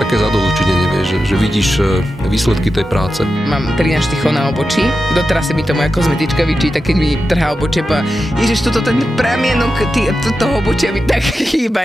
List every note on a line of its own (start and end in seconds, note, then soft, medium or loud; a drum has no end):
0.00 1.03 D#3 loud
0.00 0.23 F3 medium
0.00 0.15 A#3 medium
0.00 0.16 C#4 medium
0.00 0.15 G#4 medium
0.00 1.03 D#5 loud
0.15 0.56 G#1 loud
0.15 0.30 F#3 medium
0.15 0.50 B3 medium
0.15 0.30 B3 medium
0.15 0.31 D#4 medium
0.15 0.50 F#4 medium
0.15 0.30 G#4 medium
0.15 0.51 A#4 medium
0.31 muted clean electric guitar stroke soft
0.44 0.66 D#3 medium
0.59 0.72 G#1 medium
0.59 muted clean electric guitar stroke medium
0.74 0.95 C#3 medium
0.88 1.02 F#1 medium
0.88 1.09 B3 medium
0.88 1.09 F#4 medium
0.88 1.10 C#5 medium
0.88 muted clean electric guitar stroke soft
1.03 1.30 B2 medium
1.03 1.17 F#3 medium
1.03 1.18 B3 medium
1.03 1.18 D#4 medium
1.03 1.17 G#4 medium
1.03 1.30 B4 loud
1.03 muted clean electric guitar stroke medium
1.18 1.31 G#1 medium
1.18 muted clean electric guitar stroke soft
1.31 1.46 A#1 loud
1.31 1.47 A#2 medium
1.31 1.53 F3 medium
1.31 1.73 C#4 medium
1.31 1.73 F4 medium
1.31 1.74 G#4 medium
1.31 1.46 A#4 medium
1.31 muted clean electric guitar stroke soft
1.47 1.59 F3 medium
1.47 1.59 A#3 medium
1.47 1.59 C#4 medium
1.47 1.59 G#4 medium
1.47 muted fingered electric bass stroke soft
1.60 1.88 A#1 loud
1.60 2.17 A#2 medium
1.60 1.82 C#3 medium
1.60 2.16 A#4 medium
1.60 muted clean electric guitar stroke soft
1.90 2.03 A#1 loud
1.90 2.11 C#3 medium
1.90 2.05 F3 medium
1.90 2.05 A#3 medium
1.90 2.04 C#4 medium
1.90 2.04 G#4 medium
2.05 muted clean electric guitar stroke soft
2.05 muted fingered electric bass stroke soft
2.18 2.46 A#1 medium
2.18 2.41 F3 medium
2.18 2.47 C#4 medium
2.18 2.47 F4 medium
2.18 2.47 A#4 medium
2.18 muted clean electric guitar stroke soft
2.34 2.48 A#3 medium
2.34 2.47 G#4 medium
2.48 2.75 G#1 loud
2.48 2.70 F3 medium
2.48 2.63 F#3 medium
2.48 2.62 B3 loud
2.48 2.62 D#4 medium
2.48 2.61 G#4 medium
2.63 muted clean electric guitar stroke medium
2.77 3.19 B3 medium
2.77 3.19 F#4 medium
2.77 3.19 A#4 loud
2.92 3.05 G#1 medium
2.92 3.14 D#3 medium
2.92 muted clean electric guitar stroke soft
3.07 3.61 G#2 medium
3.07 3.62 G#4 loud
3.07 muted fingered electric bass stroke soft
3.21 3.52 G#2 medium
3.21 3.43 F3 medium
3.21 muted clean electric guitar stroke soft
3.35 3.50 F#3 medium
3.35 3.50 B3 medium
3.35 3.50 D#4 medium
3.50 3.63 C#2 medium
3.50 3.72 D#3 medium
3.50 muted clean electric guitar stroke soft
3.64 3.91 A#1 loud
3.64 3.79 A#2 medium
3.64 4.07 C#4 medium
3.64 4.07 F4 medium
3.64 4.08 G#4 medium
3.64 3.80 A#4 medium
3.64 muted clean electric guitar stroke soft
3.79 4.01 C#3 medium
3.79 3.93 F3 medium
3.79 3.93 A#3 medium
3.79 3.93 C#4 medium
3.79 3.93 G#4 medium
3.94 4.08 A#1 medium
3.94 4.49 G#2 medium
3.94 4.49 G#4 loud
3.94 muted clean electric guitar stroke soft
4.09 4.30 C#3 medium
4.22 4.50 A#2 loud
4.22 4.37 F3 medium
4.22 4.37 A#3 medium
4.22 4.37 C#4 medium
4.22 4.36 G#4 medium
4.37 4.59 D#3 medium
4.37 muted clean electric guitar stroke soft
4.52 4.66 F2 loud
4.52 5.67 D#3 loud
4.52 4.66 C#4 medium
4.52 4.66 F4 medium
4.52 4.67 G#4 medium
4.52 5.66 D#5 loud
4.52 muted clean electric guitar stroke soft
4.67 4.88 F3 medium
4.67 4.81 A#3 soft
4.67 4.81 C#4 medium
4.67 muted clean electric guitar stroke medium
4.81 5.22 G#1 loud
4.81 4.96 F#3 medium
4.81 4.95 B3 medium
4.81 5.16 B3 medium
4.81 4.95 D#4 medium
4.81 5.17 F#4 medium
4.81 4.95 G#4 medium
4.81 5.17 A#4 medium
4.96 muted clean electric guitar stroke soft
5.11 5.32 D#3 medium
5.25 5.38 G#1 medium
5.25 muted clean electric guitar stroke soft
5.40 5.61 C#3 medium
5.54 5.68 F#1 medium
5.54 5.75 B3 medium
5.54 5.76 F#4 medium
5.54 5.76 A#4 medium
5.54 muted clean electric guitar stroke soft
5.68 5.90 D#3 medium
5.68 5.83 F#3 medium
5.68 5.82 B3 medium
5.68 5.82 D#4 medium
5.68 5.81 G#4 medium
5.72 5.85 B2 medium
5.72 5.85 B4 medium
5.83 5.97 G#1 medium
5.83 muted clean electric guitar stroke soft
5.96 6.11 A#1 loud
5.96 6.19 F3 medium
5.96 6.40 C#4 medium
5.96 6.40 F4 medium
5.96 6.41 G#4 medium
5.96 6.13 A#4 medium
5.96 muted clean electric guitar stroke soft
6.02 6.14 A#2 medium
6.12 6.25 F3 medium
6.12 6.25 A#3 medium
6.12 6.25 C#4 medium
6.12 6.25 G#4 medium
6.26 6.54 A#1 loud
6.26 6.83 G#2 medium
6.26 6.49 C#3 medium
6.26 6.83 G#4 medium
6.26 muted clean electric guitar stroke soft
6.55 6.70 A#1 loud
6.55 6.78 C#3 medium
6.55 6.71 F3 medium
6.55 6.70 A#3 medium
6.55 6.70 C#4 medium
6.55 6.70 G#4 medium
6.71 muted fingered electric bass stroke soft
6.71 muted clean electric guitar stroke soft
6.86 7.12 A#1 medium
6.86 7.07 F3 medium
6.86 7.13 C#4 medium
6.86 7.14 F4 medium
6.86 7.14 G#4 medium
6.86 muted clean electric guitar stroke soft
6.99 7.15 A#3 medium
6.99 7.14 G#4 medium
7.14 7.42 G#1 loud
7.14 7.36 F3 loud
7.14 7.30 F#3 loud
7.14 7.28 G#4 medium
7.14 muted clean electric guitar stroke loud
7.30 muted clean electric guitar stroke medium
7.43 7.86 B3 loud
7.43 7.86 F#4 medium
7.43 7.86 A#4 loud
7.59 7.72 G#1 medium
7.59 7.80 D#3 medium
7.59 muted clean electric guitar stroke soft
7.74 8.29 G#2 medium
7.74 8.30 G#4 loud
7.74 muted fingered electric bass stroke soft
7.88 8.19 G#2 loud
7.88 8.10 F3 medium
7.88 muted clean electric guitar stroke soft
8.02 8.17 B3 medium
8.02 8.18 D#4 medium
8.02 8.16 G#4 medium
8.17 8.31 C#2 medium
8.17 8.39 D#3 medium
8.17 muted clean electric guitar stroke soft
8.31 8.58 A#1 loud
8.31 8.47 A#2 medium
8.31 8.73 C#4 medium
8.31 8.73 F4 medium
8.31 8.74 G#4 medium
8.31 muted clean electric guitar stroke soft
8.36 8.48 A#4 loud
8.46 8.59 F3 medium
8.46 8.59 A#3 medium
8.46 8.59 C#4 medium
8.46 8.60 G#4 medium
8.46 muted clean electric guitar stroke medium
8.60 8.74 A#1 medium
8.60 muted clean electric guitar stroke soft
8.65 9.24 G#2 medium
8.65 9.25 G#4 loud
8.76 8.97 C#3 medium
8.89 9.17 A#2 loud
8.89 9.04 F3 medium
8.89 9.05 A#3 medium
8.89 9.04 C#4 medium
8.89 9.04 G#4 medium
9.05 9.26 D#3 medium
9.05 muted clean electric guitar stroke soft
9.19 9.33 F2 loud
9.19 9.52 D#3 loud
9.19 9.33 C#4 medium
9.19 9.33 F4 medium
9.19 9.34 A#4 loud
9.19 muted clean electric guitar stroke soft
9.24 9.55 D#5 loud
9.33 9.55 F3 medium
9.33 9.48 A#3 soft
9.33 9.48 C#4 medium
9.33 9.48 G#4 medium
9.48 9.89 G#1 loud
9.48 10.07 C#3 medium
9.48 9.63 F#3 medium
9.48 9.83 B3 medium
9.48 9.63 B3 medium
9.48 9.63 D#4 medium
9.48 9.84 F#4 medium
9.48 9.62 G#4 medium
9.48 9.84 A#4 medium
9.53 10.09 C#5 loud
9.63 muted clean electric guitar stroke soft
9.78 9.99 D#3 medium
9.92 10.06 G#1 medium
9.92 muted clean electric guitar stroke soft
10.07 10.35 B2 medium
10.07 10.28 C#3 medium
10.07 10.36 B4 loud
10.21 10.35 F#1 medium
10.21 10.42 B3 medium
10.21 10.42 F#4 medium
10.21 10.43 A#4 medium
10.21 muted clean electric guitar stroke soft
10.36 11.20 A#2 medium
10.36 10.58 D#3 medium
10.36 10.51 F#3 medium
10.36 10.50 B3 medium
10.36 10.50 D#4 medium
10.36 10.50 G#4 medium
10.36 11.21 A#4 loud
10.51 10.64 G#1 medium
10.51 muted clean electric guitar stroke soft
10.64 10.79 A#1 loud
10.64 10.86 F3 medium
10.64 11.07 C#4 medium
10.64 11.07 F4 medium
10.64 11.08 G#4 medium
10.64 muted clean electric guitar stroke soft
10.80 10.94 F3 medium
10.80 10.94 A#3 medium
10.80 10.95 C#4 medium
10.80 10.94 G#4 medium
10.80 muted fingered electric bass stroke soft
10.94 11.21 A#1 medium
10.94 muted clean electric guitar stroke soft
11.24 11.32 A#1 loud
11.24 11.32 C#3 medium
11.24 11.32 F3 medium
11.24 11.32 A#3 medium
11.24 11.32 C#4 medium
11.24 11.32 G#4 medium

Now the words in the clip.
také zadovúčinenie, vieš, že, že vidíš e, výsledky tej práce. Mám 13 štychov na obočí, doteraz sa mi to moja kozmetička vyčíta, keď mi trhá obočie, pa ježiš, toto ten pramienok tý, toho obočia mi tak chýba,